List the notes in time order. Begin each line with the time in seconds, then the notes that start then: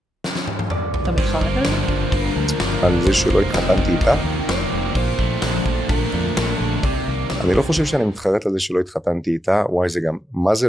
0.24 snare
0.35 snare
0.47 high tom
0.59 high tom
0.70 D5, mid tom
0.94 floor tom
1.05 floor tom
1.18 G1 G2 G3 D4 F4 A#4 C5, kick, open hi-hat
1.41 G1 D3 A#3, kick
1.65 G1 D3 D4, snare, open hi-hat
1.88 G1 F3, kick
2.11 G1 A#3 D4 A#4, kick, open hi-hat
2.36 D2 F3
2.59 G1 D3 A#3, snare, open hi-hat
2.82 G1 A#3 D4
3.05 F1 F2 F3 C4 D#4 C5, kick, open hi-hat
3.30 F1 C3 A#3, kick
3.53 F1 C3 C4 D#5, snare, open hi-hat
3.77 F1 D#3, kick
4.01 F1 A#3 D#4, kick, open hi-hat
4.24 D#2 D#3
4.48 F1 C3 A#3 D5, snare, open hi-hat
4.71 F1 A#3 C4
4.95 A#1 A#2 F3 D4 C5 A5, kick, open hi-hat
5.19 A#1 F3 A3, kick
5.42 A#1 A#2 D4, snare, open hi-hat
5.66 A#1 D3 F3, kick
5.89 A#1 A3 D4 A#4, kick, open hi-hat
6.13 F2 D3 F3
6.37 A#1 A#2 A3, snare, open hi-hat
6.55 A4
6.60 A#1 A3 D4
6.81 C2 C3 G3 C4 D#4 A#4 D5, kick, open hi-hat
7.07 C2 D#3 A#3
7.30 C2 D#3 C4 C5, snare, open hi-hat
7.53 C2 D#3 A#3, kick
7.76 C2 A#3 G4, kick, snare
7.89 snare
8.01 A#2 D#3 A#3
8.12 snare
8.24 C2 D#3 A#3, snare
8.47 C2 C4, snare
8.59 snare